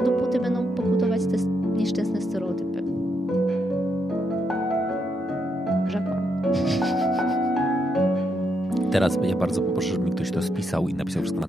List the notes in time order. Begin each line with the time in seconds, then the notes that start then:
Already playing: F#2 F#3 C#5 D#5
0.00 A3 B3 F#4 B4
0.39 F#3
0.80 F#2 A4
1.21 C#3
1.63 A3 C#4 E4
2.03 A3
2.45 A3 C#4 E4
2.87 C#3
3.29 F#2 B4
3.70 C#3 C#5
4.09 A3 C#4 E4 D#5
4.30 E5
4.50 A3 F#5
4.70 E5
4.89 A3 C#4 E4 C#5
5.29 C#3 D#5
5.67 F#2 E5
6.06 C#3 D#5
6.43 B3 C#4 E4 C#5
6.64 D#5
6.82 B3 F#5
7.01 E5
7.19 B3 C#4 E4 F#5
7.56 C#3 G#5
7.95 F#2 C#5
8.32 F#3
8.70 A3 B3 D#4
9.10 A3 B4
9.50 A3 B3 D#4 A4
9.93 F#3
10.33 F#2 G#4
10.76 C#3
11.18 A3 C#4 E4